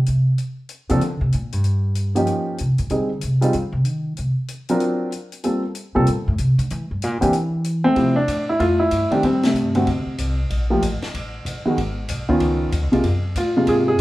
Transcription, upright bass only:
0.08 C3
0.90 C#3
1.03 D3
1.21 C3
1.34 A#2
1.53 G2
2.60 C3
2.79 A#2
2.91 D3
3.23 C3
3.54 D3
3.72 C3
3.86 D#3
4.19 C3
5.96 C3
6.08 A#2
6.28 A2
6.39 C3
6.58 D3
6.71 E3
6.91 G2
7.04 A#2
7.23 E3
7.96 C3
8.28 A2
8.60 F2
8.92 G2
9.10 muted upright bass stroke
9.23 A2
9.54 G2
9.87 D2
10.06 muted upright bass stroke
10.19 C2
10.50 A#1
10.82 A1
11.02 muted upright bass stroke
11.14 A1
11.45 A#1
11.65 muted upright bass stroke
11.78 G#1
12.09 B1
12.29 muted upright bass stroke
12.41 C#2
12.72 D#2
12.82 C#2
12.93 B1
13.04 F#2
13.35 A2
13.67 G#2

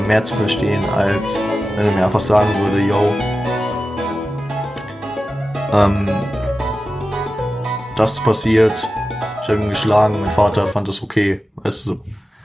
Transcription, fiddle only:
0.70 E4
0.82 G#4
0.96 B4
1.08 C#5
1.23 B4
1.35 A4
1.49 G#4
1.62 A4
2.40 A5
2.54 G5
2.67 G#5
2.81 B4
2.92 E5
3.07 G#5
3.20 F#5
3.34 G#5
3.45 A5
3.59 B5

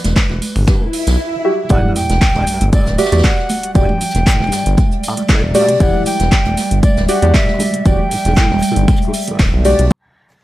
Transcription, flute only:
Already playing: B4
1.70 F#5
1.96 G5
2.73 D5
2.98 E5
3.24 F#5
3.75 G5
5.55 D5
5.80 F#5
6.06 G5
6.83 D5
7.09 F#5
7.34 E5
7.86 G5
9.65 D5

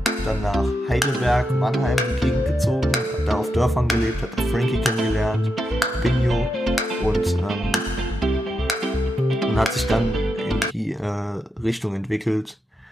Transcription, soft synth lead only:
Already playing: A4
0.54 G4
0.91 A4
1.26 A4
1.87 B4
2.22 C5
2.46 D5
2.70 C5
2.94 A4
4.38 G4
4.75 A4
5.10 A4
5.71 B4
6.06 C5
6.30 D5
6.54 C5
6.78 A4
8.22 G4
8.59 A4
8.94 A4
9.18 G4
9.66 B4
10.14 A4

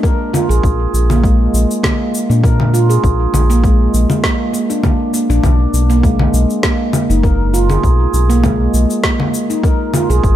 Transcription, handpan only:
0.03 A#4
0.33 F4
0.49 G#4
1.10 A#3
1.24 G#3
1.83 A#3
2.30 D4
2.44 A#4
2.74 F4
2.90 G#4
3.50 A#3
3.64 G#3
4.24 A#3
4.53 A#3
4.70 D4
4.84 A#3
5.14 A#3
5.30 D4
5.90 A#3
6.03 G#3
6.64 A#3
7.10 D#4
7.24 A#4
7.54 F4
7.70 G#4
8.30 A#3
8.44 G#3
9.04 A#3
9.50 D#4
9.64 A#4
9.94 F4
10.10 G#4

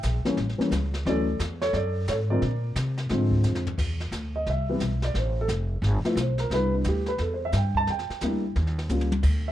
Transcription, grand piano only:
Already playing: E5 G5
0.25 E3 G3 A#3 C#4
0.58 E3 G3 A#3 C#4
1.06 E3 F#3 A3 C#4 A4 D5
1.62 A4 C#5
1.74 A4 D5
2.09 A4 C#5
2.30 D3 F3 G#3 C4 A#4 D5
3.10 D3 F3 G#3 C4
4.36 D#5
4.50 E5
4.69 C3 E3 G3 B3
5.04 D5
5.19 C5
5.41 A4
6.05 F3 A3 B3 E4
6.21 C5
6.40 A#4
6.52 G3 B3 D4 E4 B4
6.75 D4
6.88 G4
7.08 B4
7.21 A4
7.34 C5
7.45 E5
7.57 G5
7.77 A5
7.90 G5
8.23 G3 A#3 D4 E4
8.90 G3 A#3 C#4 F4

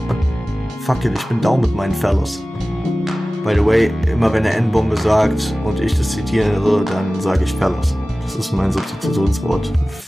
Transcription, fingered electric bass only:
Already playing: A#1
0.47 G#1
0.95 A#1
1.90 D#2
2.60 A#1
3.55 D#2
4.50 G#2
4.75 D#2
5.23 C#2
5.45 C2
5.92 C2
6.41 G1
7.36 C2
8.09 A#1
8.56 C2
9.52 G1

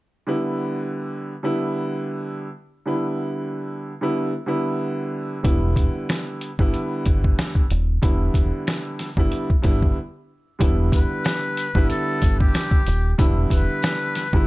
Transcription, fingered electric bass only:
5.45 E1
6.59 G1
7.07 G1
7.71 D#1
8.03 E1
8.34 E1
9.17 G1
9.65 G1
10.61 E1
11.75 G1
12.23 G1
12.87 D#1
13.19 E1
13.51 E1
14.33 G1

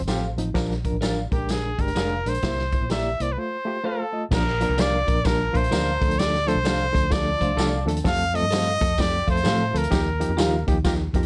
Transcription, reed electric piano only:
0.07 F3 C4 G4
0.38 F3 C4 D#4
0.54 F3 D4 A#4
0.85 F3 D4 A#4
1.01 F3 D4 A#4
1.31 G#3 C4 A#4
1.38 D4
1.79 G#3 D4 G4
1.95 G#3 D4 A#4
2.26 G#3 D4 A#4
2.44 A#3 E4 C5
2.74 A#3 E4 C5
2.91 A#3 E4 D5
3.20 A#3 E4 C5
3.37 A3 F4 C5
3.65 A3 F4 G4
3.84 A3 F4 C5
4.12 A3 F4 D#5
4.31 F3 A#3 D4 A#4
4.61 F3 A#3 D4 A#4
4.77 F3 A#3 D4 A#4
5.07 F3 A#3 D4 A#4
5.24 F3 A#3 D4 A#4
5.53 F3 A#3 D4 A#4
5.71 F3 A#3 D4 A#4
6.01 F3 A3 D4 A4
6.47 F3 A3 D4 A4
6.64 F3 A3 D4 A4
6.93 F3 A3 D4 A4
7.10 F3 A3 D4 A4
7.39 F3 A3 D4 C5
7.56 F3 A3 D4 A4
7.86 F3 A3 D4 A4
8.04 F3 A3 C4 A4
8.34 F3 A3 C4 A4
8.52 F3 A3 C4 A4
8.81 F3 A3 C4 A4
8.98 F3 A3 C4 A4
9.27 F3 A3 C4 A4
9.44 F3 A3 C4 A4
9.73 F3 A3 C4 A4
9.90 F3 A#3 D#4 G4
10.20 F3 A#3 D#4 G4
10.38 F3 A#3 D#4 F4
10.67 F3 A#3 D#4 G4
10.85 F3 A#3 D#4 G4
11.15 F3 A#3 D#4 G4

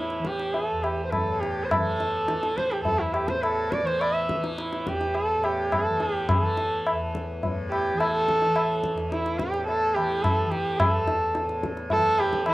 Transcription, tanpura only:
Already playing: E2 A2 E3
0.19 E3
0.71 E2
1.23 A2
1.76 E3
2.28 E3
2.80 E2
3.31 A2
3.82 E3
4.35 E3
4.86 E2
5.36 A2
5.88 E3
6.40 E3
6.91 E2
7.42 A2
7.94 E3
8.44 E3
8.93 E2
9.45 A2
9.96 E3
10.46 E3
10.96 E2
11.45 A2
11.96 E3
12.46 E3

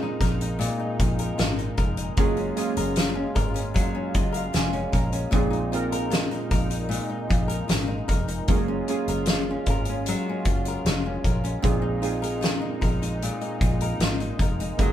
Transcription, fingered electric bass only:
0.20 A#1
1.00 A#1
1.39 G#1
1.78 F1
2.18 F#1
2.77 F#1
3.36 G#1
4.15 F#1
4.54 F1
4.93 A#1
5.33 A#1
6.51 A#1
7.30 A#1
7.69 G#1
8.09 F1
8.49 F#1
9.08 F#1
9.66 G#1
10.45 F#1
10.85 F1
11.24 A#1
11.64 A#1
12.82 A#1
13.61 A#1
14.00 G#1
14.39 F1
14.79 F#1

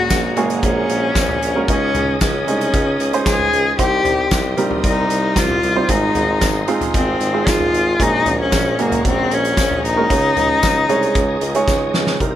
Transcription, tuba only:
0.11 A#1
0.37 F#1
0.63 A#1
0.89 A#1
1.15 A#1
1.42 A#1
1.68 C#2
1.94 C#2
2.21 C#2
2.47 C2
2.74 C#2
3.00 C#2
3.26 C#2
3.52 C#2
3.79 C2
4.04 C2
4.32 C2
4.57 A#1
4.84 C2
5.10 C2
5.36 C2
5.63 C2
5.89 G#1
6.15 G#1
6.42 G#1
6.94 G#1
7.21 G#1
7.47 G#1
7.73 G#1
8.00 A#1
8.26 A#1
8.53 A#1
8.79 F#1
9.05 A#1
9.31 A#1
9.58 A#1
9.84 A#1
10.10 C#2
10.36 C#2
10.63 C#2
10.89 C2
11.15 C#2
11.41 C#2
11.68 C#2
11.94 C#2
12.21 C2

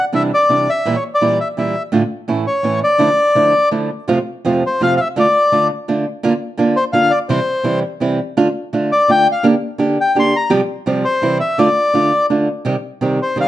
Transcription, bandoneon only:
0.15 E5
0.34 D5
0.70 E5
0.96 C#5
1.15 D5
1.40 E5
1.58 E5
2.47 C#5
2.84 D5
4.67 C5
4.83 F5
4.97 E5 F5
5.19 D5
6.76 C5
6.93 F5
7.10 D5
7.29 C5
8.92 D5
9.11 G5
9.32 F5
10.01 G5
10.19 C6
10.36 A#5
11.05 C5
11.40 E5
11.59 D5
13.22 C5
13.41 F5

